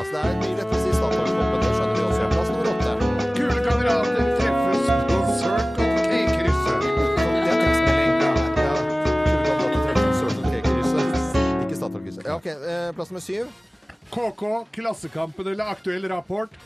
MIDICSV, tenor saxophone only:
0, 0, Header, 1, 2, 480
1, 0, Start_track
1, 0, Key_signature, 3, "major"
1, 0, Tempo, 694444
1, 160, Time_signature, 4, 2, 24, 8
1, 10007, End_track
2, 0, Start_track
2, 0, Title_t, "Tenor saxophone"
2, 0, Program_c, 0, 66
2, 0, Note_on_c, 0, 67, 89
2, 133, Note_off_c, 0, 67, 0
2, 162, Note_on_c, 0, 57, 96
2, 2073, Note_on_c, 0, 59, 96
2, 2083, Note_off_c, 0, 57, 0
2, 3040, Note_on_c, 0, 61, 95
2, 3050, Note_off_c, 0, 59, 0
2, 3812, Note_off_c, 0, 61, 0
2, 3995, Note_on_c, 0, 64, 106
2, 4475, Note_on_c, 0, 66, 101
2, 4485, Note_off_c, 0, 64, 0
2, 4705, Note_on_c, 0, 68, 111
2, 4716, Note_off_c, 0, 66, 0
2, 4951, Note_off_c, 0, 68, 0
2, 4955, Note_on_c, 0, 64, 121
2, 5888, Note_off_c, 0, 64, 0
2, 5920, Note_on_c, 0, 63, 113
2, 6851, Note_off_c, 0, 63, 0
2, 6879, Note_on_c, 0, 60, 96
2, 7152, Note_off_c, 0, 60, 0
2, 7361, Note_on_c, 0, 60, 86
2, 7812, Note_off_c, 0, 60, 0
2, 7840, Note_on_c, 0, 61, 82
2, 8063, Note_off_c, 0, 61, 0
2, 10007, End_track
0, 0, End_of_file